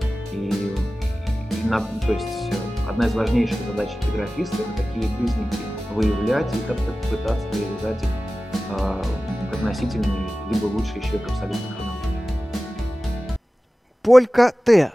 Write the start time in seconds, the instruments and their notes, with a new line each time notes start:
Already playing: clean electric guitar A3 D4 A4
0.01 fingered electric bass A1, steel-string acoustic guitar A2 D3 E3 A3 D4 A4, kick, closed hi-hat
0.26 steel-string acoustic guitar E3 A3 D4 A4, closed hi-hat
0.51 steel-string acoustic guitar A2 D3 E3 A3 D4 A4, snare, closed hi-hat, tambourine
0.76 fingered electric bass A1, steel-string acoustic guitar E3 A3 D4 A4, kick, closed hi-hat, tambourine
1.02 fingered electric bass E2, steel-string acoustic guitar E3 A3 D4 A4, kick, closed hi-hat, tambourine
1.27 fingered electric bass A2, steel-string acoustic guitar E3 A3 D4 A4, kick, closed hi-hat, tambourine
1.51 fingered electric bass E2, steel-string acoustic guitar A2 D3 E3 A3 D4 A4, snare, closed hi-hat, tambourine
1.76 fingered electric bass F#1, steel-string acoustic guitar E3 A3 D4 A4, open hi-hat, tambourine
2.01 fingered electric bass G#1, steel-string acoustic guitar G#2 C#3 G#3 B3 F4 G#4, clean electric guitar F3, transistor combo organ B3 C#4 F4 G#4, kick, closed hi-hat
2.27 steel-string acoustic guitar G#3 B3 F4 G#4, clean electric guitar C#4, closed hi-hat, tambourine
2.40 fingered electric bass A#1
2.51 steel-string acoustic guitar G#2 C#3 G#3 B3 F4 G#4, snare, closed hi-hat, tambourine
2.76 fingered electric bass G#1, steel-string acoustic guitar G#3 B3 F4 G#4, clean electric guitar C#4, kick, closed hi-hat, tambourine
3.01 fingered electric bass G#2, steel-string acoustic guitar G#3 B3 F4 G#4, clean electric guitar A#4, kick, closed hi-hat, tambourine
3.27 fingered electric bass B1, steel-string acoustic guitar G#3 B3 F4 G#4, clean electric guitar C#4 A#4, kick, closed hi-hat, tambourine
3.51 steel-string acoustic guitar G#2 C#3 G#3 B3 F4 G#4, snare, closed hi-hat, tambourine
3.77 fingered electric bass F#1, steel-string acoustic guitar G#3 B3 F4 G#4, clean electric guitar C#4, closed hi-hat, tambourine
4.02 fingered electric bass G#1, steel-string acoustic guitar G#2 C#3 G#3 B3 F4 G#4, clean electric guitar F3, kick, closed hi-hat
4.27 steel-string acoustic guitar G#3 B3 F4 G#4, clean electric guitar C#4, closed hi-hat, tambourine
4.52 steel-string acoustic guitar G#2 C#3 G#3 B3 F4 G#4, clean electric guitar F#4, snare, closed hi-hat, tambourine
4.65 clean electric guitar G#4
4.77 fingered electric bass G#1, steel-string acoustic guitar G#3 B3 F4 G#4, clean electric guitar C#4, kick, closed hi-hat, tambourine
5.01 fingered electric bass G#2, steel-string acoustic guitar G#3 B3 F4 G#4, kick, closed hi-hat, tambourine
5.26 fingered electric bass C#2, steel-string acoustic guitar G#3 B3 F4 G#4, clean electric guitar C#4, kick, closed hi-hat, tambourine
5.52 fingered electric bass G#1, steel-string acoustic guitar G#2 C#3 G#3 B3 F4 G#4, snare, closed hi-hat, tambourine
5.76 fingered electric bass F#1, steel-string acoustic guitar F#3 A3 C#4 F#4, transistor combo organ A3 C#4 F#4 A4, closed hi-hat, tambourine
6.02 steel-string acoustic guitar F#2 C#3 F#3 A3 C#4 F#4, kick, closed hi-hat, tambourine
6.26 steel-string acoustic guitar F#3 A3 C#4 F#4, closed hi-hat, tambourine
6.41 fingered electric bass B1
6.52 steel-string acoustic guitar F#2 C#3 F#3 A3 C#4 F#4, clean electric guitar E4 A4, snare, closed hi-hat, tambourine
6.65 clean electric guitar F#4
6.77 fingered electric bass A1, steel-string acoustic guitar F#3 A3 C#4 F#4, kick, closed hi-hat, tambourine
7.02 fingered electric bass C#2, steel-string acoustic guitar F#3 A3 C#4 F#4, clean electric guitar A4, kick, closed hi-hat, tambourine
7.26 fingered electric bass A1, steel-string acoustic guitar F#3 A3 C#4 F#4, kick, closed hi-hat, tambourine
7.52 steel-string acoustic guitar F#2 C#3 F#3 A3 C#4 F#4, snare, closed hi-hat, tambourine
7.78 fingered electric bass E1, steel-string acoustic guitar F#3 A3 C#4 F#4, closed hi-hat, tambourine
8.02 fingered electric bass F#1, steel-string acoustic guitar F#2 C#3 F#3 A3 C#4 F#4, kick, closed hi-hat
8.27 steel-string acoustic guitar F#3 A3 C#4 F#4, closed hi-hat, tambourine
8.51 steel-string acoustic guitar F#2 C#3 F#3 A3 C#4 F#4, snare, closed hi-hat, tambourine
8.77 fingered electric bass F#1, steel-string acoustic guitar F#3 A3 C#4 F#4, kick, closed hi-hat, tambourine
9.03 fingered electric bass C#2, steel-string acoustic guitar F#3 A3 C#4 F#4, kick, snare, tambourine
9.28 fingered electric bass B1, steel-string acoustic guitar F#3 A3 C#4 F#4, high tom, tambourine
9.41 high tom
9.53 fingered electric bass C#2, steel-string acoustic guitar F#2 C#3 F#3 A3 C#4 F#4, mid tom, tambourine
9.78 fingered electric bass C#2, steel-string acoustic guitar F#3 A3 C#4 F#4, floor tom, tambourine
9.91 floor tom
10.03 fingered electric bass D2, steel-string acoustic guitar D3 F#3 A3 D4 F#4, transistor combo organ D4 F#4 A4, kick, closed hi-hat, tambourine
10.28 steel-string acoustic guitar A3 D4 F#4, closed hi-hat
10.53 steel-string acoustic guitar F#3 A3 D4 F#4, snare, closed hi-hat, tambourine
10.78 steel-string acoustic guitar A3 D4 F#4, kick, closed hi-hat, tambourine
11.02 steel-string acoustic guitar D3 F#3 A3 D4 F#4, fingered electric bass D3, clean electric guitar A4, kick, closed hi-hat, tambourine
11.28 fingered electric bass A2, steel-string acoustic guitar A3 D4 F#4, kick, closed hi-hat, tambourine
11.51 steel-string acoustic guitar F#3 A3, clean electric guitar E4, snare, closed hi-hat, tambourine
11.55 steel-string acoustic guitar D4 F#4
11.78 fingered electric bass C#2, steel-string acoustic guitar A3 D4 F#4, open hi-hat, tambourine
12.01 fingered electric bass D2, steel-string acoustic guitar D3 F#3 A3 D4 F#4, clean electric guitar E4, kick, closed hi-hat
12.28 fingered electric bass D2, steel-string acoustic guitar A3 D4 F#4, kick, closed hi-hat, tambourine
12.53 steel-string acoustic guitar F#3 A3 D4 F#4, snare, closed hi-hat, tambourine
12.76 fingered electric bass D2, steel-string acoustic guitar D4 F#4, clean electric guitar E4, kick, closed hi-hat, tambourine
12.81 steel-string acoustic guitar A3
13.04 steel-string acoustic guitar D3 F#3 A3 D4 F#4, fingered electric bass D3, kick, closed hi-hat, tambourine
13.28 fingered electric bass D2, steel-string acoustic guitar A3 D4 F#4, clean electric guitar E4, kick, closed hi-hat, tambourine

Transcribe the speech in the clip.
И, и на, то есть одна из важнейших задач эпиграфиста– это такие признаки выявлять и как-то пытаться привязать их э, к относительной, либо лучше еще к абсолютной хронологии. Полька Т.